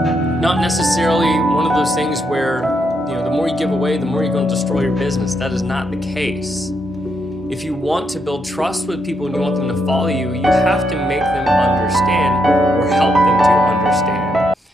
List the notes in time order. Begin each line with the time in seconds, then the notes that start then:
Already playing: E2 F#5
0.19 B2
0.51 F#3
0.56 G#5
0.80 D4 A5
1.11 E4
1.23 B5
1.42 D4
1.70 E4 F#5
2.03 D4
2.35 E4
2.63 D4 E5
2.99 E4
3.11 D5
3.30 D4
3.64 F#3
3.98 B2
4.14 C#5
4.34 F#3
4.70 B1 B4
5.12 F#2
5.51 F#3
5.90 D4
6.27 F#4
6.66 D4
7.05 F#4
7.43 D4
7.83 F#4
8.21 D4
8.59 F#4
8.96 D4
9.33 F#3 A4 B4 D5
9.72 F#2
9.90 E5
10.11 F#3
10.44 B1 C#5 D5 F#5
11.21 G5
11.46 F#2 D5 F#5 A5
11.94 B5
12.44 F#3 C#4 D4 A4 C#5 D5 F#5
12.92 G5
13.15 B5
13.39 D5 F#5 A5
13.86 F#5
14.35 E5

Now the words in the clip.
not necessarily one of those things where you know the more you give away, the more you're going to destroy your business. That is not the case. If you want to build trust with people and you want them to follow you, you have to make them understand or help them to understand